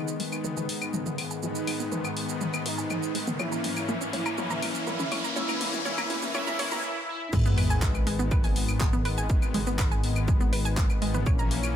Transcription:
Already playing: synth drone G#2, analog synth pad D#3 G#3 B3, analog polysynth D#4, riser
0.08 shaker
0.20 analog synth pad D#3 G#3 B3, synth arpeggio sound G#3, open hi-hat
0.32 synth arpeggio sound B3, claves, shaker
0.44 synth arpeggio sound B4, mid tom, shaker
0.57 synth arpeggio sound G#5, mid tom, shaker
0.69 analog synth pad D#3 G#3 B3, open hi-hat
0.82 claves, shaker
0.94 synth arpeggio sound G#3, mid tom, shaker
1.06 synth arpeggio sound B3, mid tom, shaker
1.18 synth arpeggio sound B4, open hi-hat, claves
1.31 synth arpeggio sound G#5, shaker
1.43 analog synth pad D#3 G#3 B3, analog polysynth D#4, mid tom, shaker
1.55 shaker
1.67 synth arpeggio sound G#3, open hi-hat, claves
1.80 synth arpeggio sound B3, shaker
1.92 synth arpeggio sound B4, mid tom, shaker
2.05 synth arpeggio sound G#5, claves, shaker
2.17 analog synth pad D#3 G#3 B3, open hi-hat
2.29 shaker
2.41 synth arpeggio sound G#3, mid tom, shaker
2.54 synth arpeggio sound B3, claves, shaker
2.66 analog synth pad D#3 G#3 B3, analog polysynth D#4, synth arpeggio sound B4, open hi-hat
2.78 synth arpeggio sound G#5, shaker
2.90 mid tom, claves, shaker
3.03 shaker
3.15 synth arpeggio sound G#3, open hi-hat
3.27 synth arpeggio sound B3, mid tom, shaker
3.39 analog synth pad E3 A#3 C#4, analog polysynth E4, synth arpeggio sound C#5, mid tom, claves, shaker
3.52 synth arpeggio sound A#5, shaker
3.64 open hi-hat, mid tom
3.77 claves, shaker
3.89 synth arpeggio sound A#3, analog polysynth E4, mid tom, shaker
4.01 synth arpeggio sound C#4, shaker
4.13 analog synth pad E3 A#3 C#4, synth arpeggio sound C#5, open hi-hat, mid tom
4.26 synth arpeggio sound A#5, claves, shaker
4.38 analog synth pad E3 A#3 C#4, analog polysynth E4, synth arpeggio sound C#5, mid tom, shaker
4.50 synth arpeggio sound A#5, mid tom, shaker
4.62 open hi-hat, mid tom, claves
4.75 shaker
4.87 synth arpeggio sound A#3, analog polysynth E4, mid tom, shaker
5.00 synth arpeggio sound C#4, mid tom, shaker
5.12 analog synth pad E3 A#3 C#4, synth arpeggio sound C#5, open hi-hat, mid tom, claves
5.24 synth arpeggio sound A#5, shaker
5.36 analog synth pad E3 A#3 C#4, analog polysynth E4, synth arpeggio sound C#5, mid tom, shaker
5.49 synth arpeggio sound A#5, mid tom, claves, shaker
5.61 open hi-hat, mid tom
5.73 mid tom, shaker
5.85 analog synth pad E3 A#3 C#4, analog polysynth E4, synth arpeggio sound C#5, mid tom, shaker
5.98 synth arpeggio sound A#5, mid tom, claves, shaker
6.10 open hi-hat, mid tom
6.23 mid tom, shaker
6.35 analog synth pad E3 A#3 C#4, analog polysynth E4, synth arpeggio sound C#5, mid tom, claves, shaker
6.47 synth arpeggio sound A#5, mid tom, shaker
6.59 analog synth pad E3 A#3 C#4, analog polysynth E4, synth arpeggio sound C#5, open hi-hat, mid tom
6.72 synth arpeggio sound A#5, mid tom, shaker
6.84 analog polysynth E4
7.08 analog polysynth E4
7.33 detuned saw bass G#1, analog synth pad D#3 G#3 B3, synth arpeggio sound G#3, kick, crash, sub drop, shaker
7.46 synth arpeggio sound B3, shaker
7.58 synth arpeggio sound B4, open hi-hat, claves
7.70 synth arpeggio sound G#5, shaker
7.82 kick, clap, shaker
7.95 claves, shaker
8.07 analog synth pad D#3 G#3 B3, synth arpeggio sound G#3, open hi-hat
8.19 synth arpeggio sound B3, shaker
8.31 synth arpeggio sound B4, kick, claves, shaker
8.44 synth arpeggio sound G#5, open hi-hat, mid tom, shaker
8.56 analog synth pad D#3 G#3 B3, open hi-hat
8.69 claves, shaker
8.81 synth arpeggio sound G#3, kick, clap, shaker
8.93 synth arpeggio sound B3, mid tom, shaker
9.05 analog synth pad D#3 G#3 B3, synth arpeggio sound B4, open hi-hat, claves
9.18 synth arpeggio sound G#5, shaker
9.30 analog synth pad D#3 G#3 B3, kick, shaker
9.42 claves, shaker
9.54 synth arpeggio sound G#3, open hi-hat, mid tom
9.67 synth arpeggio sound B3, shaker
9.79 synth arpeggio sound B4, kick, clap, claves, shaker
9.91 synth arpeggio sound G#5, shaker
10.03 analog synth pad D#3 G#3 B3, open hi-hat
10.16 claves, shaker
10.28 synth arpeggio sound G#3, kick, shaker
10.41 synth arpeggio sound B3, shaker
10.53 analog synth pad D#3 G#3 B3, synth arpeggio sound B4, open hi-hat, claves
10.65 synth arpeggio sound G#5, shaker
10.77 kick, clap, shaker
10.90 claves, shaker
11.02 analog synth pad D#3 G#3 B3, synth arpeggio sound G#3, open hi-hat
11.14 synth arpeggio sound B3, mid tom, shaker
11.26 detuned saw bass A#1, analog synth pad E3 A#3 C#4, synth arpeggio sound C#5, kick, claves, shaker
11.39 synth arpeggio sound A#5, shaker
11.51 open hi-hat
11.64 claves, shaker

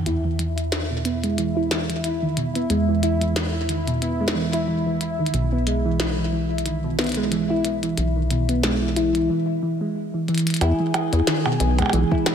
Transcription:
0.06 acid bass E2, synth texture E4 E5, synth pluck E4, closed hi-hat
0.25 synth pluck E3
0.39 synth pluck E3, closed hi-hat
0.58 closed hi-hat
0.72 synth pluck D#3, snare, closed hi-hat
0.91 synth pluck B2
1.05 synth pluck B3, closed hi-hat
1.24 synth pluck G#3, closed hi-hat
1.38 synth pluck E3, closed hi-hat
1.57 synth pluck E4
1.71 synth pluck E3, snare, closed hi-hat
1.90 synth pluck E3, closed hi-hat
2.04 closed hi-hat
2.23 synth pluck D#3
2.37 synth pluck B2, closed hi-hat
2.55 synth pluck B3, closed hi-hat
2.70 acid bass E2, synth pluck G#3, closed hi-hat
2.89 synth pluck E3
3.03 synth pluck E4, closed hi-hat
3.21 synth pluck E3, closed hi-hat
3.36 synth pluck E3, snare, closed hi-hat
3.69 synth pluck D#3, closed hi-hat
3.87 synth pluck B2, closed hi-hat
4.02 synth pluck B3, closed hi-hat
4.20 synth pluck G#3
4.28 snare
4.35 synth pluck E3
4.53 synth pluck E4, closed hi-hat
4.68 synth pluck E3
4.86 synth pluck E3
5.01 closed hi-hat
5.19 synth pluck D#3
5.26 closed hi-hat
5.34 acid bass B1, synth pluck B2, closed hi-hat
5.52 synth pluck B3
5.67 synth pluck G#3, closed hi-hat
5.85 synth pluck E3
6.00 synth pluck E4, snare, closed hi-hat
6.18 synth pluck E3
6.33 synth pluck E3
6.58 closed hi-hat
6.66 synth pluck D#3, closed hi-hat
6.84 synth pluck B2
6.99 synth pluck B3, snare, closed hi-hat
7.01 closed hi-hat
7.04 closed hi-hat
7.07 closed hi-hat
7.09 closed hi-hat
7.12 closed hi-hat
7.15 synth pluck G#3, closed hi-hat
7.32 synth pluck E3, closed hi-hat
7.50 synth pluck E4
7.65 synth pluck E3, closed hi-hat
7.83 synth pluck E3, closed hi-hat
7.98 acid bass B1, closed hi-hat
8.16 synth pluck D#3
8.31 synth pluck B2, closed hi-hat
8.49 synth pluck B3, closed hi-hat
8.63 synth pluck G#3, snare, closed hi-hat
8.82 synth pluck E3
8.96 synth pluck E4, closed hi-hat
9.15 synth pluck E3, closed hi-hat
9.29 synth pluck E3
9.63 synth pluck E3
9.81 synth pluck G#3
10.14 synth pluck E3
10.28 synth pluck E3, closed hi-hat
10.35 closed hi-hat
10.38 closed hi-hat
10.39 closed hi-hat
10.47 closed hi-hat
10.50 closed hi-hat
10.54 closed hi-hat
10.56 closed hi-hat
10.61 acid bass E2, synth pluck E4, synth texture G#4 G#5, closed hi-hat, percussion blips
10.80 synth pluck E3
10.94 synth pluck E3, closed hi-hat, percussion blips
11.13 acid bass E2, closed hi-hat
11.27 synth pluck D#3, snare, closed hi-hat
11.46 synth pluck B2, percussion blips
11.60 acid bass B1, synth pluck B3, closed hi-hat
11.79 synth pluck G#3, kick, closed hi-hat, percussion blips
11.82 percussion blips
11.86 percussion blips
11.90 acid bass B1, synth pluck E3, closed hi-hat, percussion blips
12.12 synth pluck E4, kick
12.26 synth pluck E3, snare, closed hi-hat, percussion blips

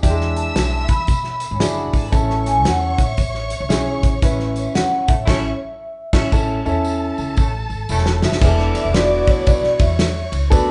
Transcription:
0.03 upright bass E2, upright piano D4 E4 G4, string section E5 E6, kick, closed hi-hat, tambourine
0.09 upright piano G#3
0.21 snare
0.36 vibraphone A5, closed hi-hat, tambourine
0.56 upright bass B1, snare, closed hi-hat, tambourine
0.88 upright bass E3, vibraphone B5, kick, closed hi-hat, tambourine
1.07 upright bass B2, kick, closed hi-hat, tambourine
1.24 snare
1.40 closed hi-hat, tambourine
1.51 upright bass G#2, string section C#4 C#5
1.60 upright bass F#1, upright piano D4 E4 G#4, string section D4 D5, snare, closed hi-hat, tambourine
1.73 string section E4 E5
1.77 string section F#4 F#5
1.93 upright bass G#1, string section G#4 A4 G#5 A5, kick, open hi-hat, tambourine
2.06 string section B4 B5
2.12 upright bass A1, upright piano C#4 E4 A4, string section C#5 C#6, vibraphone A5, kick, closed hi-hat, tambourine
2.30 snare
2.46 vibraphone G#5, snare, closed hi-hat, tambourine
2.65 upright bass E2, vibraphone F#5, snare, closed hi-hat, tambourine
2.98 upright bass A2, vibraphone E5, kick, closed hi-hat, tambourine
3.17 upright bass A1, vibraphone E5, kick, closed hi-hat, tambourine
3.34 snare
3.50 closed hi-hat, tambourine
3.60 upright bass C#2
3.69 upright bass B1, upright piano C#4 E4 G#4, snare, closed hi-hat, tambourine
4.03 upright bass A1, kick, closed hi-hat, tambourine
4.22 upright bass A1, upright piano C#4 E4 B4, vibraphone E5, kick, closed hi-hat, tambourine
4.40 snare
4.56 closed hi-hat, tambourine
4.75 upright bass E2, vibraphone F#5, snare, closed hi-hat, tambourine
5.08 upright bass A2, horn section A3 C#4 E4 A4, vibraphone E5, kick, closed hi-hat, tambourine
5.26 upright bass A1, horn section A3 C#4 E4 A4, upright piano C#4 E4, string section C#5 C#6, kick, snare, crash
6.13 upright bass A1, horn section A3 C#4 E4 A4, upright piano C#4 E4, string section C#5 C#6, kick, snare, crash
6.32 upright bass A1, upright piano C#4 E4 A4, string section A4 A5, kick, tambourine
6.65 upright bass E2, upright piano C#4 E4 A4, tambourine
6.85 tambourine
7.18 upright bass C#2, tambourine
7.37 upright bass A1, horn section A3 C#4 E4 A4, kick, tambourine
7.70 upright bass G#1, tambourine
7.89 upright bass E1, horn section A3 C#4 E4 A4, tambourine
8.06 snare
8.22 upright bass F#1, vibraphone E5, snare, tambourine
8.32 snare
8.41 upright bass E1, horn section E3 A3 B3 E4, upright piano B3 D4 E4 G#4, string section D5 D6, kick, crash, tambourine
8.48 upright piano A4
8.59 snare
8.74 vibraphone E5, snare, ride, tambourine
8.85 upright bass E1
8.94 upright piano B3 D4 E4 F4, vibraphone D5, snare, ride, tambourine
9.00 upright piano F#4
9.27 upright bass D2, vibraphone C#5, kick, ride, tambourine
9.45 upright bass B1, string section C#5 C#6, vibraphone D5, kick, ride, tambourine
9.64 snare
9.79 upright bass E2, vibraphone E5, kick, ride, tambourine
9.99 snare, ride, tambourine
10.32 upright bass C#2, ride, tambourine
10.50 upright bass D2, horn section F#3 B3 D4 F#4, upright piano B3 D4 F#4 A4, string section B4 B5, kick, ride, tambourine

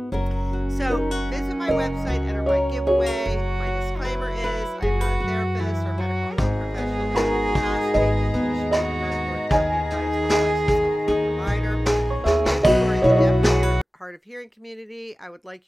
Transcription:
Already playing: nylon-string guitar G#2 B3
0.12 upright bass F#1, nylon-string guitar F#3 C#4 F#4 A#4, cello C#4
0.53 nylon-string guitar F#4
0.90 nylon-string guitar D#4, felt piano A#4
1.11 nylon-string guitar F#4
1.32 nylon-string guitar F#4
1.68 upright bass F#1, felt piano A#4 D#5, nylon-string guitar A#4
2.08 upright bass C#2, nylon-string guitar F#4
2.46 nylon-string guitar A#4, felt piano C#5
2.87 felt piano F#4 C#5, nylon-string guitar G#4
3.06 nylon-string guitar A#4
3.25 upright bass F#1, nylon-string guitar F#3, cello F#4
3.67 nylon-string guitar F#4
3.97 cello D#4
4.04 cello E4, nylon-string guitar B4
4.44 nylon-string guitar B4
4.82 upright bass F#1, cello F#4, nylon-string guitar G#4
5.01 nylon-string guitar B4
5.20 upright bass F#2, nylon-string guitar F#4
5.59 nylon-string guitar E3, cello E4
5.98 nylon-string guitar F#3, cello F#4
6.32 cello A#4
6.38 upright bass G#1, nylon-string guitar G#2, string section G#3 B3 G#4 A#5, cello G#4, kick, closed hi-hat
6.77 nylon-string guitar B3, closed hi-hat
7.15 nylon-string guitar D#4, clean electric guitar F#4, felt piano A#4, cross-stick, closed hi-hat
7.55 nylon-string guitar D#4, kick, closed hi-hat
7.94 upright bass G#1, felt piano B4 D#5, closed hi-hat
8.34 upright bass D#2, nylon-string guitar B3, closed hi-hat
8.71 cello F#4, felt piano D#5, cross-stick, closed hi-hat
9.11 closed hi-hat
9.51 upright bass D#2, string section D#3 G#4, nylon-string guitar D#3, cello G#4, felt piano D#5 G#5, kick, closed hi-hat
9.90 nylon-string guitar D#4, closed hi-hat
10.29 nylon-string guitar G#4, snare, closed hi-hat
10.68 nylon-string guitar G#4, kick, closed hi-hat
11.08 upright bass D#2, cello D#4, nylon-string guitar G#4, closed hi-hat
11.47 upright bass A#1, closed hi-hat
11.85 nylon-string guitar G#4, snare, closed hi-hat
12.10 clean electric guitar C#5
12.24 upright bass D#2, nylon-string guitar G#4, felt piano G#4 E5, snare
12.45 upright bass C#2, snare
12.63 upright bass B1, nylon-string guitar B2 B4, string section F#3 B3, cello F#4, felt piano F#4 D#5, kick, crash
13.02 upright bass B1, felt piano E4 C#5, nylon-string guitar F#4, closed hi-hat
13.10 felt piano D#5
13.16 felt piano E4 C#5
13.43 nylon-string guitar G#4, snare, closed hi-hat
13.63 nylon-string guitar B4

